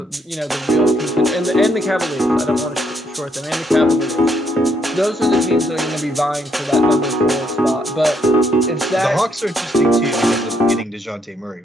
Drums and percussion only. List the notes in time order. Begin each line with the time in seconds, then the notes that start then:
0.13 shaker
0.32 shaker
0.41 closed hi-hat
0.50 snare, shaker
0.61 snare
0.70 shaker
0.87 shaker
0.99 snare
1.07 shaker
1.25 snare, shaker
1.44 shaker
1.63 shaker
1.81 shaker
2.00 snare, shaker
2.11 closed hi-hat
2.20 shaker
2.39 shaker
2.57 shaker
2.76 snare, shaker
2.87 snare
2.95 shaker
3.15 shaker
3.33 shaker
3.43 closed hi-hat
3.52 snare, shaker
3.62 snare
3.71 shaker
3.90 shaker
4.00 snare
4.09 shaker
4.27 snare, shaker
4.47 shaker
4.66 shaker
4.84 snare, shaker
4.94 snare
5.03 shaker
5.22 shaker
5.32 snare
5.41 shaker
5.60 shaker
5.78 snare, shaker
5.88 snare
5.97 shaker
6.16 shaker
6.34 shaker
6.45 closed hi-hat
6.53 snare, shaker
6.63 snare
6.73 shaker
6.91 shaker
7.02 snare
7.10 shaker
7.29 snare, shaker
7.48 shaker
7.67 shaker
7.86 shaker
8.05 snare, shaker
8.14 closed hi-hat
8.23 shaker
8.43 shaker
8.62 shaker
8.80 snare, shaker
8.90 snare
8.99 shaker
9.18 shaker
9.37 shaker
9.47 closed hi-hat
9.56 snare, shaker
9.66 snare
9.75 shaker
9.93 shaker
10.04 snare
10.12 snare, shaker
10.17 snare, shaker
10.22 snare, shaker
10.27 snare, shaker
10.31 snare, shaker
10.50 shaker
10.69 shaker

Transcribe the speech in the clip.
are the, mm-hmm. you know the real contender, and the and the Cavaliers. I don't want to sh- short them, and the Cavaliers. Those are the teams that are going to be vying for that number four spot. But if Zach, the Hawks are interesting too because of getting Dejounte Murray.